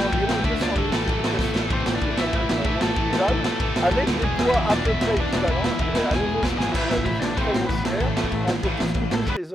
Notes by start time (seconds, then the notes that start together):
Already playing: A2 E3 A3 G5
0.00 E3
0.12 A1 A2 E3 A3, kick, ride
0.29 A1 A2 E3 A3, snare
0.44 D2 D3 A3 D4 E5, kick, ride
0.60 D2 D3 A3 D4 D5, snare
0.76 G1 D3 A3 D4 A4, kick, ride
0.91 A1 A2 E3 A3, snare
1.08 A1 A2 E3 A3, kick, ride
1.24 A2 E3 A3, snare
1.39 A1 A2 E3 A3, kick, snare
1.55 A1 A2 E3 A3, snare
1.70 A1 A2 E3 A3 C4 C5, kick, ride
1.86 A1, snare
1.95 D4 D5
2.01 A1 A2 E3 A3, kick, ride
2.18 A1 A2 E3 A3 E4 E5, snare
2.33 A1 A2 E3 A3, kick, ride
2.49 A1, snare
2.64 A1 A2 E3 A3 E4 E5, kick, ride
2.80 A1 A2 E3 A3 A4 A5, snare
2.96 A1 A2 E3 A3, kick, ride
3.13 snare
3.28 A1 A2 E3 A3, kick, ride
3.44 A2 E3 A3, snare
3.60 A1 A2 E3 A3, kick, ride
3.76 A1, snare
3.91 A1 A2 E3 A3, kick, ride
4.07 D2 A2 E3 A3, snare
4.22 E1 E2 B2 E3 G#4 G#5, kick, ride
4.39 E1, snare
4.47 E4 E5
4.54 E1 E2 B2 E3, kick, ride
4.69 E1 E2 B2 E3 D4 D5, snare
4.85 E1 E2 B2 E3 E4 E5, kick, ride
5.01 E1, snare
5.16 E1 E2 B2 E3 D4, kick, ride
5.21 D5
5.32 E1 E2 B2 E3, snare
5.47 E1 E2 B2 E3 E4 E5, kick, ride
5.64 snare
5.79 E1 E2 B2 E3 E4 E5, kick, ride
5.95 E2 B2 E3, snare
6.10 E1 E2 B2 E3 G#4, kick, snare
6.15 G#5
6.27 E1
6.42 E1 E2 B2 E3, kick, snare
6.57 G#1 E2 B2 E3 G#4 G#5, snare
6.72 A1 A2 E3 A3 E4 E5, kick, crash
6.89 A1 A2 E3 E4 E5, snare
6.98 kick
7.05 A1 A2 E3 E4 E5, kick, crash
7.20 A1 A2 E3 D4 D5, snare
7.37 A1 A2 E3 A3 C5, kick, crash
7.41 C4
7.53 A1 A2 E3, snare
7.67 A1 A2 E3 B4, kick, crash
7.71 B3
7.84 A1 A2 E3 A4, snare
7.89 A3
8.00 A1 A2 E3 A3, kick, crash
8.16 A1 A2 E3 A3, snare
8.24 kick
8.32 A1 A2 E3, kick, crash
8.47 A1 A2 E3, snare
8.63 A1 A2 E3 A3, kick, crash
8.80 A1 A2 E3, snare
8.94 A1 A2 E3, kick, crash
9.11 A1 A2 E3 A3 A4, snare
9.27 G1 G2 D3 G3 B3 B4, kick, crash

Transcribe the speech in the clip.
environ 200 000 publications, ce qui est quand même non négligeable, avec des poids à peu près équivalents. Je dirais à nouveau, c'est une analyse très grossière entre tout ce qui touche les